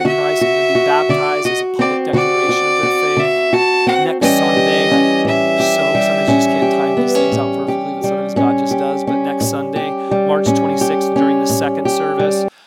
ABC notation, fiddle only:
X:1
M:12/8
L:1/8
Q:3/8=58
K:Amix
V:1 name="Fiddle"
e3 d ^d =d d3 e a f | ^d3 e6 z3 | z12 |]